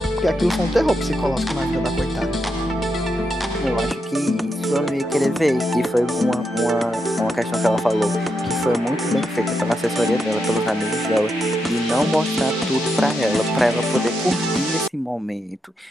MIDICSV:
0, 0, Header, 1, 9, 480
1, 0, Start_track
1, 0, Tempo, 483871
1, 39, Time_signature, 4, 2, 24, 8
1, 14758, End_track
2, 0, Start_track
2, 0, Title_t, "Synth texture"
2, 0, Program_c, 0, 99
2, 0, Note_on_c, 0, 86, 86
2, 3879, Note_on_c, 0, 79, 90
2, 3888, Note_off_c, 0, 86, 0
2, 14758, Note_off_c, 0, 79, 0
2, 14758, End_track
3, 0, Start_track
3, 0, Title_t, "Synth pluck"
3, 0, Program_c, 1, 84
3, 38, Note_on_c, 1, 69, 80
3, 143, Note_off_c, 1, 69, 0
3, 277, Note_on_c, 1, 74, 75
3, 347, Note_off_c, 1, 74, 0
3, 399, Note_on_c, 1, 57, 74
3, 440, Note_off_c, 1, 57, 0
3, 517, Note_on_c, 1, 57, 78
3, 560, Note_off_c, 1, 57, 0
3, 757, Note_on_c, 1, 69, 76
3, 862, Note_off_c, 1, 69, 0
3, 880, Note_on_c, 1, 69, 105
3, 982, Note_off_c, 1, 69, 0
3, 998, Note_on_c, 1, 76, 81
3, 1068, Note_off_c, 1, 76, 0
3, 1120, Note_on_c, 1, 81, 75
3, 1188, Note_off_c, 1, 81, 0
3, 1238, Note_on_c, 1, 67, 73
3, 1280, Note_off_c, 1, 67, 0
3, 1359, Note_on_c, 1, 57, 77
3, 1401, Note_off_c, 1, 57, 0
3, 1600, Note_on_c, 1, 81, 73
3, 1641, Note_off_c, 1, 81, 0
3, 1718, Note_on_c, 1, 76, 76
3, 1823, Note_off_c, 1, 76, 0
3, 1840, Note_on_c, 1, 81, 77
3, 1881, Note_off_c, 1, 81, 0
3, 1958, Note_on_c, 1, 69, 79
3, 2063, Note_off_c, 1, 69, 0
3, 2198, Note_on_c, 1, 74, 69
3, 2268, Note_off_c, 1, 74, 0
3, 2319, Note_on_c, 1, 57, 76
3, 2360, Note_off_c, 1, 57, 0
3, 2437, Note_on_c, 1, 57, 80
3, 2480, Note_off_c, 1, 57, 0
3, 2677, Note_on_c, 1, 69, 74
3, 2782, Note_off_c, 1, 69, 0
3, 2798, Note_on_c, 1, 69, 100
3, 2902, Note_off_c, 1, 69, 0
3, 2918, Note_on_c, 1, 76, 80
3, 2988, Note_off_c, 1, 76, 0
3, 3039, Note_on_c, 1, 81, 73
3, 3108, Note_off_c, 1, 81, 0
3, 3158, Note_on_c, 1, 57, 75
3, 3200, Note_off_c, 1, 57, 0
3, 3280, Note_on_c, 1, 81, 101
3, 3348, Note_off_c, 1, 81, 0
3, 3520, Note_on_c, 1, 69, 73
3, 3588, Note_off_c, 1, 69, 0
3, 3639, Note_on_c, 1, 69, 77
3, 3708, Note_off_c, 1, 69, 0
3, 3760, Note_on_c, 1, 69, 102
3, 3862, Note_off_c, 1, 69, 0
3, 3878, Note_on_c, 1, 69, 78
3, 3983, Note_off_c, 1, 69, 0
3, 4118, Note_on_c, 1, 74, 73
3, 4188, Note_off_c, 1, 74, 0
3, 4239, Note_on_c, 1, 57, 75
3, 4280, Note_off_c, 1, 57, 0
3, 4358, Note_on_c, 1, 57, 80
3, 4400, Note_off_c, 1, 57, 0
3, 4598, Note_on_c, 1, 69, 75
3, 4703, Note_off_c, 1, 69, 0
3, 4718, Note_on_c, 1, 69, 104
3, 4822, Note_off_c, 1, 69, 0
3, 4838, Note_on_c, 1, 76, 81
3, 4908, Note_off_c, 1, 76, 0
3, 4959, Note_on_c, 1, 81, 75
3, 5028, Note_off_c, 1, 81, 0
3, 5077, Note_on_c, 1, 67, 69
3, 5120, Note_off_c, 1, 67, 0
3, 5199, Note_on_c, 1, 57, 79
3, 5240, Note_off_c, 1, 57, 0
3, 5438, Note_on_c, 1, 81, 71
3, 5480, Note_off_c, 1, 81, 0
3, 5557, Note_on_c, 1, 76, 75
3, 5662, Note_off_c, 1, 76, 0
3, 5678, Note_on_c, 1, 81, 77
3, 5720, Note_off_c, 1, 81, 0
3, 5798, Note_on_c, 1, 69, 82
3, 5903, Note_off_c, 1, 69, 0
3, 6038, Note_on_c, 1, 74, 76
3, 6108, Note_off_c, 1, 74, 0
3, 6158, Note_on_c, 1, 57, 76
3, 6200, Note_off_c, 1, 57, 0
3, 6278, Note_on_c, 1, 57, 81
3, 6320, Note_off_c, 1, 57, 0
3, 6518, Note_on_c, 1, 69, 76
3, 6623, Note_off_c, 1, 69, 0
3, 6639, Note_on_c, 1, 69, 104
3, 6742, Note_off_c, 1, 69, 0
3, 6757, Note_on_c, 1, 76, 82
3, 6827, Note_off_c, 1, 76, 0
3, 6878, Note_on_c, 1, 81, 74
3, 6947, Note_off_c, 1, 81, 0
3, 6996, Note_on_c, 1, 67, 76
3, 7039, Note_off_c, 1, 67, 0
3, 7118, Note_on_c, 1, 57, 82
3, 7160, Note_off_c, 1, 57, 0
3, 7357, Note_on_c, 1, 81, 76
3, 7399, Note_off_c, 1, 81, 0
3, 7476, Note_on_c, 1, 76, 77
3, 7582, Note_off_c, 1, 76, 0
3, 7597, Note_on_c, 1, 81, 76
3, 7639, Note_off_c, 1, 81, 0
3, 7717, Note_on_c, 1, 69, 83
3, 7822, Note_off_c, 1, 69, 0
3, 7957, Note_on_c, 1, 74, 75
3, 8027, Note_off_c, 1, 74, 0
3, 8078, Note_on_c, 1, 57, 73
3, 8120, Note_off_c, 1, 57, 0
3, 8197, Note_on_c, 1, 57, 86
3, 8240, Note_off_c, 1, 57, 0
3, 8438, Note_on_c, 1, 69, 75
3, 8543, Note_off_c, 1, 69, 0
3, 8558, Note_on_c, 1, 69, 101
3, 8662, Note_off_c, 1, 69, 0
3, 8678, Note_on_c, 1, 76, 78
3, 8748, Note_off_c, 1, 76, 0
3, 8799, Note_on_c, 1, 81, 73
3, 8868, Note_off_c, 1, 81, 0
3, 8917, Note_on_c, 1, 67, 70
3, 8960, Note_off_c, 1, 67, 0
3, 9039, Note_on_c, 1, 57, 82
3, 9080, Note_off_c, 1, 57, 0
3, 9279, Note_on_c, 1, 81, 76
3, 9320, Note_off_c, 1, 81, 0
3, 9398, Note_on_c, 1, 76, 75
3, 9503, Note_off_c, 1, 76, 0
3, 9519, Note_on_c, 1, 81, 76
3, 9560, Note_off_c, 1, 81, 0
3, 9638, Note_on_c, 1, 69, 86
3, 9743, Note_off_c, 1, 69, 0
3, 9878, Note_on_c, 1, 74, 74
3, 9948, Note_off_c, 1, 74, 0
3, 9999, Note_on_c, 1, 57, 78
3, 10041, Note_off_c, 1, 57, 0
3, 10118, Note_on_c, 1, 57, 82
3, 10160, Note_off_c, 1, 57, 0
3, 10358, Note_on_c, 1, 69, 77
3, 10463, Note_off_c, 1, 69, 0
3, 10478, Note_on_c, 1, 69, 105
3, 10581, Note_off_c, 1, 69, 0
3, 10597, Note_on_c, 1, 76, 84
3, 10667, Note_off_c, 1, 76, 0
3, 10719, Note_on_c, 1, 81, 77
3, 10787, Note_off_c, 1, 81, 0
3, 10838, Note_on_c, 1, 69, 71
3, 10880, Note_off_c, 1, 69, 0
3, 10959, Note_on_c, 1, 76, 83
3, 11028, Note_off_c, 1, 76, 0
3, 11199, Note_on_c, 1, 64, 78
3, 11302, Note_off_c, 1, 64, 0
3, 11319, Note_on_c, 1, 69, 76
3, 11388, Note_off_c, 1, 69, 0
3, 11440, Note_on_c, 1, 69, 75
3, 11481, Note_off_c, 1, 69, 0
3, 11559, Note_on_c, 1, 69, 85
3, 11663, Note_off_c, 1, 69, 0
3, 11798, Note_on_c, 1, 74, 72
3, 11868, Note_off_c, 1, 74, 0
3, 11919, Note_on_c, 1, 57, 75
3, 11961, Note_off_c, 1, 57, 0
3, 12038, Note_on_c, 1, 57, 82
3, 12080, Note_off_c, 1, 57, 0
3, 12277, Note_on_c, 1, 69, 76
3, 12382, Note_off_c, 1, 69, 0
3, 12399, Note_on_c, 1, 69, 103
3, 12502, Note_off_c, 1, 69, 0
3, 12518, Note_on_c, 1, 76, 80
3, 12588, Note_off_c, 1, 76, 0
3, 12639, Note_on_c, 1, 81, 73
3, 12708, Note_off_c, 1, 81, 0
3, 12758, Note_on_c, 1, 67, 71
3, 12800, Note_off_c, 1, 67, 0
3, 12879, Note_on_c, 1, 57, 82
3, 12920, Note_off_c, 1, 57, 0
3, 13119, Note_on_c, 1, 81, 76
3, 13160, Note_off_c, 1, 81, 0
3, 13237, Note_on_c, 1, 76, 74
3, 13342, Note_off_c, 1, 76, 0
3, 13358, Note_on_c, 1, 81, 74
3, 13400, Note_off_c, 1, 81, 0
3, 13477, Note_on_c, 1, 69, 87
3, 13582, Note_off_c, 1, 69, 0
3, 13717, Note_on_c, 1, 74, 73
3, 13788, Note_off_c, 1, 74, 0
3, 13839, Note_on_c, 1, 57, 73
3, 13881, Note_off_c, 1, 57, 0
3, 13957, Note_on_c, 1, 57, 83
3, 14000, Note_off_c, 1, 57, 0
3, 14198, Note_on_c, 1, 69, 76
3, 14303, Note_off_c, 1, 69, 0
3, 14319, Note_on_c, 1, 69, 102
3, 14422, Note_off_c, 1, 69, 0
3, 14438, Note_on_c, 1, 76, 81
3, 14508, Note_off_c, 1, 76, 0
3, 14560, Note_on_c, 1, 81, 75
3, 14628, Note_off_c, 1, 81, 0
3, 14679, Note_on_c, 1, 67, 74
3, 14721, Note_off_c, 1, 67, 0
3, 14758, End_track
4, 0, Start_track
4, 0, Title_t, "Digital synth lead"
4, 0, Program_c, 2, 84
4, 38, Note_on_c, 2, 69, 102
4, 663, Note_off_c, 2, 69, 0
4, 1478, Note_on_c, 2, 64, 100
4, 2103, Note_off_c, 2, 64, 0
4, 2198, Note_on_c, 2, 64, 95
4, 2823, Note_off_c, 2, 64, 0
4, 2919, Note_on_c, 2, 65, 95
4, 3351, Note_off_c, 2, 65, 0
4, 3398, Note_on_c, 2, 67, 99
4, 3831, Note_off_c, 2, 67, 0
4, 14758, End_track
5, 0, Start_track
5, 0, Title_t, "Analog synth pad"
5, 0, Program_c, 3, 89
5, 37, Note_on_c, 3, 53, 82
5, 37, Note_on_c, 3, 62, 76
5, 38, Note_on_c, 3, 59, 73
5, 38, Note_on_c, 3, 67, 90
5, 1939, Note_off_c, 3, 62, 0
5, 1957, Note_on_c, 3, 76, 73
5, 3840, Note_off_c, 3, 53, 0
5, 3840, Note_off_c, 3, 59, 0
5, 3840, Note_off_c, 3, 67, 0
5, 3859, Note_off_c, 3, 76, 0
5, 3879, Note_on_c, 3, 53, 80
5, 3879, Note_on_c, 3, 60, 74
5, 3879, Note_on_c, 3, 64, 77
5, 3879, Note_on_c, 3, 69, 91
5, 7680, Note_off_c, 3, 64, 0
5, 7680, Note_off_c, 3, 69, 0
5, 7681, Note_off_c, 3, 60, 0
5, 7718, Note_on_c, 3, 59, 78
5, 7718, Note_on_c, 3, 62, 74
5, 7718, Note_on_c, 3, 67, 92
5, 9619, Note_off_c, 3, 67, 0
5, 9638, Note_on_c, 3, 69, 93
5, 11519, Note_off_c, 3, 53, 0
5, 11520, Note_off_c, 3, 59, 0
5, 11520, Note_off_c, 3, 62, 0
5, 11539, Note_off_c, 3, 69, 0
5, 11557, Note_on_c, 3, 52, 81
5, 11557, Note_on_c, 3, 60, 74
5, 11557, Note_on_c, 3, 67, 94
5, 11558, Note_on_c, 3, 57, 78
5, 14758, Note_off_c, 3, 52, 0
5, 14758, Note_off_c, 3, 57, 0
5, 14758, Note_off_c, 3, 60, 0
5, 14758, Note_off_c, 3, 67, 0
5, 14758, End_track
6, 0, Start_track
6, 0, Title_t, "Analog synth bass"
6, 0, Program_c, 4, 38
6, 38, Note_on_c, 4, 31, 86
6, 1935, Note_off_c, 4, 31, 0
6, 1959, Note_on_c, 4, 31, 88
6, 3855, Note_off_c, 4, 31, 0
6, 14758, End_track
7, 0, Start_track
7, 0, Title_t, "Riser"
7, 0, Program_c, 5, 103
7, 3878, Note_on_c, 5, 60, 83
7, 14758, Note_off_c, 5, 60, 0
7, 14758, End_track
8, 0, Start_track
8, 0, Title_t, "Swell"
8, 0, Program_c, 6, 103
8, 2918, Note_on_c, 6, 60, 75
8, 3879, Note_off_c, 6, 60, 0
8, 14758, End_track
9, 0, Start_track
9, 0, Title_t, "Drums"
9, 37, Note_on_c, 9, 54, 62
9, 136, Note_off_c, 9, 54, 0
9, 163, Note_on_c, 9, 54, 33
9, 262, Note_off_c, 9, 54, 0
9, 392, Note_on_c, 9, 54, 68
9, 492, Note_off_c, 9, 54, 0
9, 514, Note_on_c, 9, 39, 111
9, 514, Note_on_c, 9, 54, 61
9, 613, Note_off_c, 9, 39, 0
9, 613, Note_off_c, 9, 54, 0
9, 645, Note_on_c, 9, 54, 35
9, 744, Note_off_c, 9, 54, 0
9, 876, Note_on_c, 9, 54, 69
9, 975, Note_off_c, 9, 54, 0
9, 1004, Note_on_c, 9, 54, 67
9, 1103, Note_off_c, 9, 54, 0
9, 1120, Note_on_c, 9, 54, 33
9, 1219, Note_off_c, 9, 54, 0
9, 1357, Note_on_c, 9, 54, 73
9, 1456, Note_off_c, 9, 54, 0
9, 1474, Note_on_c, 9, 39, 106
9, 1480, Note_on_c, 9, 54, 59
9, 1574, Note_off_c, 9, 39, 0
9, 1579, Note_off_c, 9, 54, 0
9, 1599, Note_on_c, 9, 54, 33
9, 1698, Note_off_c, 9, 54, 0
9, 1841, Note_on_c, 9, 54, 72
9, 1940, Note_off_c, 9, 54, 0
9, 1966, Note_on_c, 9, 54, 61
9, 2065, Note_off_c, 9, 54, 0
9, 2080, Note_on_c, 9, 54, 39
9, 2179, Note_off_c, 9, 54, 0
9, 2312, Note_on_c, 9, 54, 78
9, 2412, Note_off_c, 9, 54, 0
9, 2435, Note_on_c, 9, 39, 114
9, 2438, Note_on_c, 9, 54, 58
9, 2534, Note_off_c, 9, 39, 0
9, 2538, Note_off_c, 9, 54, 0
9, 2562, Note_on_c, 9, 54, 33
9, 2662, Note_off_c, 9, 54, 0
9, 2798, Note_on_c, 9, 54, 71
9, 2897, Note_off_c, 9, 54, 0
9, 2921, Note_on_c, 9, 54, 62
9, 3020, Note_off_c, 9, 54, 0
9, 3035, Note_on_c, 9, 54, 35
9, 3134, Note_off_c, 9, 54, 0
9, 3277, Note_on_c, 9, 54, 78
9, 3376, Note_off_c, 9, 54, 0
9, 3391, Note_on_c, 9, 54, 60
9, 3394, Note_on_c, 9, 39, 109
9, 3491, Note_off_c, 9, 54, 0
9, 3494, Note_off_c, 9, 39, 0
9, 3525, Note_on_c, 9, 54, 37
9, 3624, Note_off_c, 9, 54, 0
9, 3752, Note_on_c, 9, 54, 75
9, 3851, Note_off_c, 9, 54, 0
9, 3878, Note_on_c, 9, 36, 119
9, 3878, Note_on_c, 9, 42, 69
9, 3977, Note_off_c, 9, 42, 0
9, 3978, Note_off_c, 9, 36, 0
9, 4000, Note_on_c, 9, 42, 40
9, 4099, Note_off_c, 9, 42, 0
9, 4118, Note_on_c, 9, 46, 106
9, 4217, Note_off_c, 9, 46, 0
9, 4240, Note_on_c, 9, 42, 41
9, 4339, Note_off_c, 9, 42, 0
9, 4358, Note_on_c, 9, 36, 108
9, 4358, Note_on_c, 9, 42, 68
9, 4457, Note_off_c, 9, 36, 0
9, 4457, Note_off_c, 9, 42, 0
9, 4480, Note_on_c, 9, 42, 39
9, 4579, Note_off_c, 9, 42, 0
9, 4598, Note_on_c, 9, 46, 98
9, 4698, Note_off_c, 9, 46, 0
9, 4720, Note_on_c, 9, 42, 38
9, 4819, Note_off_c, 9, 42, 0
9, 4838, Note_on_c, 9, 36, 112
9, 4838, Note_on_c, 9, 42, 66
9, 4937, Note_off_c, 9, 36, 0
9, 4938, Note_off_c, 9, 42, 0
9, 4959, Note_on_c, 9, 42, 40
9, 5059, Note_off_c, 9, 42, 0
9, 5078, Note_on_c, 9, 46, 101
9, 5177, Note_off_c, 9, 46, 0
9, 5200, Note_on_c, 9, 42, 39
9, 5299, Note_off_c, 9, 42, 0
9, 5318, Note_on_c, 9, 36, 105
9, 5318, Note_on_c, 9, 42, 66
9, 5417, Note_off_c, 9, 42, 0
9, 5418, Note_off_c, 9, 36, 0
9, 5440, Note_on_c, 9, 42, 39
9, 5539, Note_off_c, 9, 42, 0
9, 5558, Note_on_c, 9, 46, 100
9, 5657, Note_off_c, 9, 46, 0
9, 5679, Note_on_c, 9, 42, 39
9, 5779, Note_off_c, 9, 42, 0
9, 5798, Note_on_c, 9, 36, 127
9, 5799, Note_on_c, 9, 42, 68
9, 5897, Note_off_c, 9, 36, 0
9, 5898, Note_off_c, 9, 42, 0
9, 5920, Note_on_c, 9, 42, 39
9, 6019, Note_off_c, 9, 42, 0
9, 6039, Note_on_c, 9, 46, 113
9, 6138, Note_off_c, 9, 46, 0
9, 6160, Note_on_c, 9, 42, 41
9, 6259, Note_off_c, 9, 42, 0
9, 6278, Note_on_c, 9, 36, 109
9, 6279, Note_on_c, 9, 42, 66
9, 6378, Note_off_c, 9, 36, 0
9, 6378, Note_off_c, 9, 42, 0
9, 6399, Note_on_c, 9, 42, 41
9, 6498, Note_off_c, 9, 42, 0
9, 6519, Note_on_c, 9, 46, 103
9, 6618, Note_off_c, 9, 46, 0
9, 6640, Note_on_c, 9, 42, 39
9, 6739, Note_off_c, 9, 42, 0
9, 6758, Note_on_c, 9, 36, 123
9, 6759, Note_on_c, 9, 42, 65
9, 6857, Note_off_c, 9, 36, 0
9, 6858, Note_off_c, 9, 42, 0
9, 6880, Note_on_c, 9, 46, 63
9, 6979, Note_off_c, 9, 46, 0
9, 6999, Note_on_c, 9, 46, 107
9, 7098, Note_off_c, 9, 46, 0
9, 7120, Note_on_c, 9, 42, 41
9, 7219, Note_off_c, 9, 42, 0
9, 7238, Note_on_c, 9, 36, 108
9, 7239, Note_on_c, 9, 42, 62
9, 7338, Note_off_c, 9, 36, 0
9, 7338, Note_off_c, 9, 42, 0
9, 7360, Note_on_c, 9, 42, 39
9, 7459, Note_off_c, 9, 42, 0
9, 7478, Note_on_c, 9, 46, 101
9, 7578, Note_off_c, 9, 46, 0
9, 7600, Note_on_c, 9, 42, 38
9, 7699, Note_off_c, 9, 42, 0
9, 7718, Note_on_c, 9, 36, 120
9, 7719, Note_on_c, 9, 42, 63
9, 7817, Note_off_c, 9, 36, 0
9, 7818, Note_off_c, 9, 42, 0
9, 7840, Note_on_c, 9, 42, 39
9, 7939, Note_off_c, 9, 42, 0
9, 7958, Note_on_c, 9, 46, 112
9, 8058, Note_off_c, 9, 46, 0
9, 8080, Note_on_c, 9, 42, 39
9, 8179, Note_off_c, 9, 42, 0
9, 8198, Note_on_c, 9, 36, 114
9, 8198, Note_on_c, 9, 42, 60
9, 8297, Note_off_c, 9, 36, 0
9, 8297, Note_off_c, 9, 42, 0
9, 8319, Note_on_c, 9, 42, 38
9, 8419, Note_off_c, 9, 42, 0
9, 8438, Note_on_c, 9, 46, 109
9, 8537, Note_off_c, 9, 46, 0
9, 8559, Note_on_c, 9, 42, 37
9, 8658, Note_off_c, 9, 42, 0
9, 8678, Note_on_c, 9, 36, 122
9, 8678, Note_on_c, 9, 42, 63
9, 8777, Note_off_c, 9, 36, 0
9, 8777, Note_off_c, 9, 42, 0
9, 8799, Note_on_c, 9, 42, 36
9, 8899, Note_off_c, 9, 42, 0
9, 8918, Note_on_c, 9, 46, 106
9, 9017, Note_off_c, 9, 46, 0
9, 9039, Note_on_c, 9, 42, 38
9, 9138, Note_off_c, 9, 42, 0
9, 9157, Note_on_c, 9, 42, 60
9, 9158, Note_on_c, 9, 36, 112
9, 9257, Note_off_c, 9, 42, 0
9, 9258, Note_off_c, 9, 36, 0
9, 9279, Note_on_c, 9, 42, 37
9, 9378, Note_off_c, 9, 42, 0
9, 9397, Note_on_c, 9, 46, 104
9, 9496, Note_off_c, 9, 46, 0
9, 9519, Note_on_c, 9, 42, 39
9, 9618, Note_off_c, 9, 42, 0
9, 9638, Note_on_c, 9, 36, 124
9, 9638, Note_on_c, 9, 42, 61
9, 9737, Note_off_c, 9, 36, 0
9, 9737, Note_off_c, 9, 42, 0
9, 9759, Note_on_c, 9, 42, 37
9, 9858, Note_off_c, 9, 42, 0
9, 9878, Note_on_c, 9, 46, 107
9, 9977, Note_off_c, 9, 46, 0
9, 9999, Note_on_c, 9, 42, 37
9, 10098, Note_off_c, 9, 42, 0
9, 10118, Note_on_c, 9, 36, 111
9, 10118, Note_on_c, 9, 42, 59
9, 10217, Note_off_c, 9, 36, 0
9, 10217, Note_off_c, 9, 42, 0
9, 10239, Note_on_c, 9, 42, 36
9, 10339, Note_off_c, 9, 42, 0
9, 10358, Note_on_c, 9, 46, 107
9, 10457, Note_off_c, 9, 46, 0
9, 10479, Note_on_c, 9, 42, 35
9, 10578, Note_off_c, 9, 42, 0
9, 10598, Note_on_c, 9, 36, 117
9, 10598, Note_on_c, 9, 42, 58
9, 10697, Note_off_c, 9, 36, 0
9, 10697, Note_off_c, 9, 42, 0
9, 10719, Note_on_c, 9, 46, 66
9, 10818, Note_off_c, 9, 46, 0
9, 10838, Note_on_c, 9, 46, 105
9, 10937, Note_off_c, 9, 46, 0
9, 10960, Note_on_c, 9, 42, 38
9, 11059, Note_off_c, 9, 42, 0
9, 11078, Note_on_c, 9, 36, 102
9, 11079, Note_on_c, 9, 42, 58
9, 11177, Note_off_c, 9, 36, 0
9, 11178, Note_off_c, 9, 42, 0
9, 11200, Note_on_c, 9, 42, 38
9, 11299, Note_off_c, 9, 42, 0
9, 11318, Note_on_c, 9, 46, 107
9, 11418, Note_off_c, 9, 46, 0
9, 11440, Note_on_c, 9, 42, 37
9, 11539, Note_off_c, 9, 42, 0
9, 11558, Note_on_c, 9, 36, 122
9, 11558, Note_on_c, 9, 38, 50
9, 11558, Note_on_c, 9, 42, 63
9, 11658, Note_off_c, 9, 36, 0
9, 11658, Note_off_c, 9, 38, 0
9, 11658, Note_off_c, 9, 42, 0
9, 11680, Note_on_c, 9, 42, 38
9, 11779, Note_off_c, 9, 42, 0
9, 11798, Note_on_c, 9, 46, 103
9, 11897, Note_off_c, 9, 46, 0
9, 11919, Note_on_c, 9, 38, 45
9, 11919, Note_on_c, 9, 42, 38
9, 12018, Note_off_c, 9, 38, 0
9, 12018, Note_off_c, 9, 42, 0
9, 12038, Note_on_c, 9, 36, 108
9, 12038, Note_on_c, 9, 42, 64
9, 12137, Note_off_c, 9, 42, 0
9, 12138, Note_off_c, 9, 36, 0
9, 12159, Note_on_c, 9, 42, 36
9, 12258, Note_off_c, 9, 42, 0
9, 12278, Note_on_c, 9, 38, 53
9, 12278, Note_on_c, 9, 46, 105
9, 12377, Note_off_c, 9, 38, 0
9, 12377, Note_off_c, 9, 46, 0
9, 12400, Note_on_c, 9, 42, 37
9, 12499, Note_off_c, 9, 42, 0
9, 12518, Note_on_c, 9, 36, 122
9, 12518, Note_on_c, 9, 38, 52
9, 12518, Note_on_c, 9, 42, 60
9, 12617, Note_off_c, 9, 38, 0
9, 12617, Note_off_c, 9, 42, 0
9, 12618, Note_off_c, 9, 36, 0
9, 12639, Note_on_c, 9, 42, 40
9, 12738, Note_off_c, 9, 42, 0
9, 12758, Note_on_c, 9, 46, 104
9, 12858, Note_off_c, 9, 46, 0
9, 12880, Note_on_c, 9, 42, 39
9, 12979, Note_off_c, 9, 42, 0
9, 12998, Note_on_c, 9, 36, 105
9, 12999, Note_on_c, 9, 42, 60
9, 13098, Note_off_c, 9, 36, 0
9, 13098, Note_off_c, 9, 42, 0
9, 13119, Note_on_c, 9, 42, 38
9, 13219, Note_off_c, 9, 42, 0
9, 13238, Note_on_c, 9, 38, 57
9, 13238, Note_on_c, 9, 46, 107
9, 13338, Note_off_c, 9, 38, 0
9, 13338, Note_off_c, 9, 46, 0
9, 13360, Note_on_c, 9, 42, 38
9, 13459, Note_off_c, 9, 42, 0
9, 13479, Note_on_c, 9, 36, 116
9, 13479, Note_on_c, 9, 38, 62
9, 13479, Note_on_c, 9, 42, 67
9, 13578, Note_off_c, 9, 36, 0
9, 13578, Note_off_c, 9, 38, 0
9, 13578, Note_off_c, 9, 42, 0
9, 13600, Note_on_c, 9, 42, 40
9, 13699, Note_off_c, 9, 42, 0
9, 13718, Note_on_c, 9, 46, 98
9, 13818, Note_off_c, 9, 46, 0
9, 13839, Note_on_c, 9, 42, 42
9, 13939, Note_off_c, 9, 42, 0
9, 13959, Note_on_c, 9, 36, 98
9, 13959, Note_on_c, 9, 42, 68
9, 14058, Note_off_c, 9, 36, 0
9, 14058, Note_off_c, 9, 42, 0
9, 14080, Note_on_c, 9, 42, 38
9, 14179, Note_off_c, 9, 42, 0
9, 14198, Note_on_c, 9, 38, 67
9, 14198, Note_on_c, 9, 46, 96
9, 14297, Note_off_c, 9, 38, 0
9, 14297, Note_off_c, 9, 46, 0
9, 14320, Note_on_c, 9, 42, 37
9, 14419, Note_off_c, 9, 42, 0
9, 14439, Note_on_c, 9, 36, 117
9, 14439, Note_on_c, 9, 38, 66
9, 14439, Note_on_c, 9, 42, 61
9, 14538, Note_off_c, 9, 36, 0
9, 14538, Note_off_c, 9, 38, 0
9, 14538, Note_off_c, 9, 42, 0
9, 14560, Note_on_c, 9, 46, 57
9, 14659, Note_off_c, 9, 46, 0
9, 14679, Note_on_c, 9, 46, 103
9, 14758, Note_off_c, 9, 46, 0
9, 14758, End_track
0, 0, End_of_file